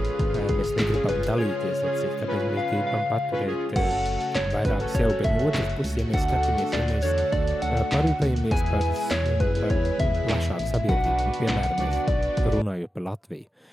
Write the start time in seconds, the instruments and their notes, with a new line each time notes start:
Already playing: fm bass A1, string machine C#3 G#3 F4, analog polysynth C#4 F4 B4, soft synth lead G#4
0.05 closed hi-hat
0.19 fm bass G#1, kick, closed hi-hat
0.34 closed hi-hat
0.49 fm bass G#1, soft synth lead G#4, kick, closed hi-hat
0.64 closed hi-hat
0.79 fm bass G#1, snare, clap, closed hi-hat
0.94 analog polysynth C#4 F4 G#4, closed hi-hat
1.08 fm bass F#1, analog polysynth C#4 F4 G#4, soft synth lead B4, closed hi-hat
1.23 closed hi-hat
1.38 analog polysynth C#4 F4 G#4, soft synth lead C#5
1.83 analog polysynth C#4 F4 G#4
2.27 analog polysynth C#4 F4 B4
2.57 soft synth lead F5
2.87 soft synth lead F5
3.31 analog polysynth C#4 F4 B4
3.46 analog polysynth C#4 F4 G#4
3.76 fm bass F#1, string machine C#3 A3 F#4, analog polysynth C#4 F#4 A4, soft synth lead F#5, kick, closed hi-hat, crash
3.91 closed hi-hat
4.06 closed hi-hat
4.21 closed hi-hat
4.35 fm bass F#1, soft synth lead C#5, snare, clap, closed hi-hat
4.50 closed hi-hat
4.65 fm bass G#1, analog polysynth C#4 F#4 B4, soft synth lead B4, kick, closed hi-hat
4.80 analog polysynth C#4 F#4 A4, closed hi-hat
4.95 fm bass F#1, soft synth lead C#5, kick, closed hi-hat
5.10 closed hi-hat
5.24 fm bass F#1, soft synth lead E5, kick, closed hi-hat
5.39 closed hi-hat
5.54 fm bass F#1, snare, clap, closed hi-hat
5.69 closed hi-hat
5.84 fm bass C#2, closed hi-hat
5.99 closed hi-hat
6.13 fm bass D2, string machine D3, analog polysynth D4 F#4 A4, soft synth lead F#5, kick, closed hi-hat
6.28 analog polysynth D4 F#4 A4, closed hi-hat
6.43 closed hi-hat
6.58 closed hi-hat
6.73 fm bass D2, soft synth lead D5, snare, clap, closed hi-hat
6.88 closed hi-hat
7.02 fm bass E2, analog polysynth D4 F#4 A4, soft synth lead C#5, closed hi-hat
7.18 closed hi-hat
7.32 fm bass D2, soft synth lead D5, kick, closed hi-hat
7.47 closed hi-hat
7.62 fm bass D2, soft synth lead F#5, closed hi-hat
7.77 closed hi-hat
7.92 fm bass D2, snare, clap, closed hi-hat
8.07 closed hi-hat
8.22 fm bass D2, closed hi-hat
8.36 closed hi-hat
8.51 fm bass E2, string machine B2 G#3 E4, analog polysynth E4 G#4 B4, soft synth lead G#5, kick, closed hi-hat
8.66 closed hi-hat
8.81 closed hi-hat
8.96 closed hi-hat
9.11 fm bass E2, soft synth lead C#5, snare, clap, closed hi-hat
9.26 closed hi-hat
9.40 fm bass F#2, analog polysynth E4 G#4 B4, soft synth lead B4, kick, closed hi-hat
9.55 analog polysynth E4 G#4 B4, closed hi-hat
9.70 fm bass E2, soft synth lead C#5, kick, closed hi-hat
9.85 closed hi-hat
10.00 fm bass E2, soft synth lead E5, kick, closed hi-hat
10.14 closed hi-hat
10.29 fm bass E2, snare, clap, closed hi-hat
10.45 closed hi-hat
10.59 fm bass A1, closed hi-hat
10.74 closed hi-hat
10.89 fm bass B1, string machine D3 B3 D4, analog polysynth D4 F#4 B4, soft synth lead F#5, kick, closed hi-hat
11.04 analog polysynth D4 F#4 B4, closed hi-hat
11.19 closed hi-hat
11.34 closed hi-hat
11.48 fm bass B1, soft synth lead F#5, snare, clap, closed hi-hat
11.63 closed hi-hat
11.78 fm bass C#2, analog polysynth D4 F#4 D5, closed hi-hat
11.93 closed hi-hat
12.08 fm bass B1, soft synth lead D5, kick, closed hi-hat
12.23 closed hi-hat
12.37 fm bass B1, kick, closed hi-hat
12.52 closed hi-hat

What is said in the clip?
eh, mēs negribam dalīties ar citu, kāpēc mēs gribam paturēt eh, vairāk sev. Bet no otras puses, ja mēs skatāmies, ja mēs parūpējamies par, par mm, plašāku sabiedrību, nu, piemēram, mēs runājot par Latviju.